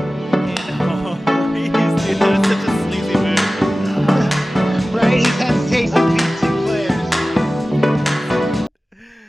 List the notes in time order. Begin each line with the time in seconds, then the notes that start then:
Already playing: D2 D3 F#3 A3 B3 D4 F#4 A4
0.33 D2 F#3 B3 D4 A4
0.45 kick
0.57 finger snap
0.68 D2
0.80 D3 F#3 B3 D4 A4, kick
1.04 E3 A3 C#4
1.27 E3 A3 C#4 A4
1.74 E3 A3 C#4 A4
1.97 G3 D4 A4 B4, kick, crash, impact
2.09 G2
2.21 G3 A3 B3 D4 A4, closed hi-hat
2.33 kick
2.44 clap, closed hi-hat
2.67 E2 G3 A3 B3 D4 A4, kick, closed hi-hat
2.79 closed hi-hat
2.91 closed hi-hat
3.03 closed hi-hat
3.14 G2 G3 A3 B3 D4 F#4, kick, closed hi-hat
3.38 clap, closed hi-hat
3.61 G2 G3 A3 B3 D4 F#4, kick, open hi-hat
3.85 D3 A3 B3 F#4, closed hi-hat
3.97 D2
4.08 D3 F#3 A3 B3 D4 A4, closed hi-hat
4.20 kick
4.32 clap, closed hi-hat
4.55 B1 F#3 A3 B3 D4 A4, kick, closed hi-hat
4.79 kick, closed hi-hat
5.02 D2 F#3 A3 B3 D4 A4, closed hi-hat
5.25 clap, closed hi-hat
5.49 D2 F#3 A3 B3 D4 B4, kick, open hi-hat
5.72 E3 E4 G4 B4, kick, closed hi-hat
5.84 E2
5.96 E3 B3 E4 G4, closed hi-hat
6.08 kick
6.19 clap, closed hi-hat
6.42 C#2 B3 E4 G4, kick, closed hi-hat
6.66 closed hi-hat
6.78 closed hi-hat
6.89 E2 B3 E4 A4, kick, closed hi-hat
7.13 clap, closed hi-hat
7.36 D2 D3 A3 B3 D4 F#4 B4, kick, open hi-hat
7.60 closed hi-hat
7.72 D2
7.83 D3 A3 B3 D4 F#4 B4, closed hi-hat
7.95 kick
8.07 clap, closed hi-hat
8.30 B1 A3 B3 D4 F#4 B4, kick, closed hi-hat
8.42 closed hi-hat
8.54 kick, closed hi-hat